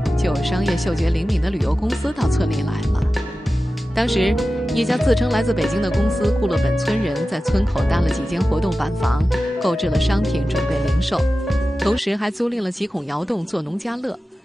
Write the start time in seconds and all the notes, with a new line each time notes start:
0.03 A#1 D#3 G#3 C#4, kick, closed hi-hat
0.08 F4
0.35 closed hi-hat
0.66 cross-stick, closed hi-hat
0.98 kick, closed hi-hat
1.29 kick, closed hi-hat
1.61 C#2, kick, closed hi-hat
1.90 cross-stick, closed hi-hat
2.20 G#1 D#3 G#3 C#4, kick, closed hi-hat
2.25 F#4
2.53 closed hi-hat
2.83 F#1, kick, closed hi-hat
3.02 kick
3.14 cross-stick, closed hi-hat
3.34 muted upright bass stroke
3.46 B1, kick, open hi-hat
3.77 closed hi-hat
4.07 D#3 G#3 A#3 C#4 E4 A#4, closed hi-hat
4.16 F4
4.27 C#2
4.37 C#2 B3 B4, closed hi-hat
4.68 D#2 D#4 D#5, closed hi-hat
4.90 snare, closed hi-hat
4.99 G#1 D#4 D#5, kick, closed hi-hat
5.29 B3 B4, closed hi-hat
5.61 C#4 C#5, cross-stick, closed hi-hat
5.91 C#3 F#3 A#3 B3 C#4 C#5, kick, closed hi-hat
6.22 B3 B4, kick, closed hi-hat
6.48 D#5
6.53 B1 C#4 C#5, kick
6.57 closed hi-hat
6.85 cross-stick, closed hi-hat
7.14 B3 B4, closed hi-hat
7.45 F#1 B3 B4, kick, closed hi-hat
7.68 cross-stick
7.76 E1 E3 G#3 A3 B3 C#4 C#5, kick, closed hi-hat
7.97 kick
8.09 cross-stick, closed hi-hat
8.29 muted upright bass stroke
8.38 A1 A3 A4, kick, closed hi-hat
8.72 closed hi-hat
9.00 A3 A4, kick, closed hi-hat
9.20 B1, kick
9.30 B3 B4, cross-stick, closed hi-hat
9.57 E5
9.61 D#4 D#5, closed hi-hat
9.83 B1
9.92 A#1 D#3 G#3 C4 C#4 D#4 D#5, kick, closed hi-hat
10.23 C4 C5, closed hi-hat
10.55 C#4 C#5, cross-stick, closed hi-hat
10.81 C5
10.85 C#4 C#5, kick, closed hi-hat
11.16 C4 C5, kick, closed hi-hat
11.47 C#2 C#4 C#5, kick
11.51 closed hi-hat
11.80 cross-stick, closed hi-hat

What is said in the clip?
就有商业嗅觉灵敏的旅游公司到村里来了。当时，一家自称来自北京的公司雇了本村人在村口搭了几间活动板房，购置了商品准备零售，同时还租赁了几孔窑洞做农家乐，